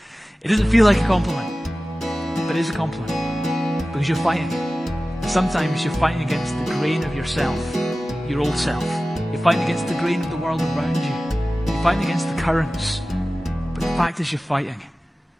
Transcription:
0.57 upright bass A1, steel-string acoustic guitar A2
0.92 steel-string acoustic guitar E3 B3 C#4 E4
1.11 steel-string acoustic guitar C#4 E4
1.28 steel-string acoustic guitar E3 B3 C#4 E4
1.48 steel-string acoustic guitar C#4 E4
1.64 upright bass E2, steel-string acoustic guitar E2
2.01 steel-string acoustic guitar E3 B3 C#4 E4
2.36 steel-string acoustic guitar E3 B3 C#4 E4
2.55 steel-string acoustic guitar C#4 E4
2.72 upright bass A1, steel-string acoustic guitar A2
3.08 steel-string acoustic guitar E3 B3 C#4 E4
3.44 steel-string acoustic guitar E3 B3 C#4 E4
3.79 upright bass E2, steel-string acoustic guitar E2
4.15 steel-string acoustic guitar E3 B3 C#4 E4
4.34 steel-string acoustic guitar C#4 E4
4.50 steel-string acoustic guitar E3 B3 C#4 E4
4.86 upright bass E1, steel-string acoustic guitar E2
5.22 steel-string acoustic guitar E3 G#3 B3 F#4
5.58 steel-string acoustic guitar E3 G#3 B3 F#4
5.94 upright bass B1, steel-string acoustic guitar B2
6.30 steel-string acoustic guitar E3 G#3 B3 F#4
6.66 steel-string acoustic guitar E3 G#3 B3 F#4
7.02 upright bass E1, steel-string acoustic guitar E2
7.38 steel-string acoustic guitar E3 G#3 B3 F#4
7.56 steel-string acoustic guitar B3 F#4
7.73 steel-string acoustic guitar E3 G#3 B3 F#4
7.92 steel-string acoustic guitar B3 F#4
8.09 upright bass B1, steel-string acoustic guitar B2
8.44 steel-string acoustic guitar E3 G#3 B3 F#4
8.80 steel-string acoustic guitar E3 G#3 B3 F#4
9.15 upright bass A1, steel-string acoustic guitar A2
9.51 steel-string acoustic guitar E3 B3 C#4 E4
9.87 steel-string acoustic guitar E3 B3 C#4 E4
10.06 steel-string acoustic guitar C#4 E4
10.23 upright bass E1, steel-string acoustic guitar E2
10.58 steel-string acoustic guitar E3 B3 C#4 E4
10.94 steel-string acoustic guitar E3 B3 C#4 E4
11.30 upright bass A1, steel-string acoustic guitar A2
11.67 steel-string acoustic guitar E3 B3 C#4 E4
12.02 steel-string acoustic guitar E3 B3 C#4 E4
12.38 upright bass E1, steel-string acoustic guitar E2
12.73 upright bass G#1, steel-string acoustic guitar G#2
13.09 upright bass F#1, steel-string acoustic guitar F#2
13.45 upright bass E1, steel-string acoustic guitar E2
13.80 steel-string acoustic guitar E3 G#3 B3 F#4
14.00 steel-string acoustic guitar B3 F#4

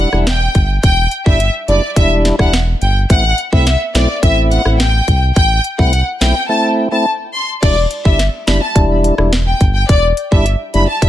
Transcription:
0.12 analog synth bass E1, tonewheel organ G3 D4 E4, cross-stick
0.27 violin section G5, snare, closed hi-hat
0.55 analog synth bass G1, kick, closed hi-hat
0.83 analog synth bass E1, violin section G5, kick, closed hi-hat
1.11 closed hi-hat
1.26 analog synth bass G1, tonewheel organ G3 D4 E4, violin section E5, kick
1.40 closed hi-hat
1.68 analog synth bass F#1, tonewheel organ G3 D4 E4, violin section D5, closed hi-hat
1.96 analog synth bass E1, tonewheel organ G3 D4 E4, violin section E5, kick, closed hi-hat
2.25 snare, closed hi-hat
2.39 analog synth bass E1, tonewheel organ G3 D4 E4, violin section F#5, kick, cross-stick
2.53 snare, closed hi-hat
2.82 analog synth bass G1, violin section G5, closed hi-hat
3.10 analog synth bass A1, tonewheel organ A3 C4 E4, violin section F#5, kick, closed hi-hat
3.38 closed hi-hat
3.52 analog synth bass C2, tonewheel organ A3 C4 E4, violin section E5, kick
3.67 snare, closed hi-hat
3.94 analog synth bass B1, tonewheel organ A3 C4 E4, violin section D5, snare, closed hi-hat
4.23 analog synth bass A1, tonewheel organ A3 C4 E4, violin section E5, kick, closed hi-hat
4.51 violin section F#5, closed hi-hat
4.65 analog synth bass A1, tonewheel organ A3 C4 E4, cross-stick
4.80 violin section G5, snare, closed hi-hat
5.08 analog synth bass C2, kick, closed hi-hat
5.36 analog synth bass A1, violin section G5, kick, closed hi-hat
5.64 closed hi-hat
5.78 analog synth bass C2, tonewheel organ A3 C4 E4, violin section F#5, kick
5.93 closed hi-hat
6.21 analog synth bass B1, tonewheel organ A3 C4 E4, violin section G5, snare, closed hi-hat
6.49 tonewheel organ A3 C4 E4, violin section A5
6.92 tonewheel organ A3 C4 E4, violin section A5
7.34 violin section C6
7.62 analog synth bass E1, tonewheel organ G3 D4 E4, violin section D5, kick, closed hi-hat, crash
7.91 closed hi-hat
8.05 analog synth bass G1, tonewheel organ G3 D4 E4, violin section E5, kick
8.19 snare, closed hi-hat
8.47 analog synth bass F#1, tonewheel organ G3 D4 E4, violin section B5, snare, closed hi-hat
8.62 violin section A5
8.76 analog synth bass E1, tonewheel organ G3 D4 E4, kick, closed hi-hat
9.04 closed hi-hat
9.18 analog synth bass E1, tonewheel organ G3 D4 E4, cross-stick
9.33 snare, closed hi-hat
9.47 violin section G5
9.61 analog synth bass G1, kick, closed hi-hat
9.75 violin section G5
9.89 analog synth bass E1, violin section D5, kick, closed hi-hat
10.17 closed hi-hat
10.31 analog synth bass G1, tonewheel organ G3 D4 E4, violin section E5, kick
10.46 closed hi-hat
10.74 analog synth bass F#1, tonewheel organ G3 D4 E4, violin section B5, closed hi-hat
10.88 violin section A5
11.02 analog synth bass E1, tonewheel organ G3 D4 E4, violin section E5, kick, closed hi-hat

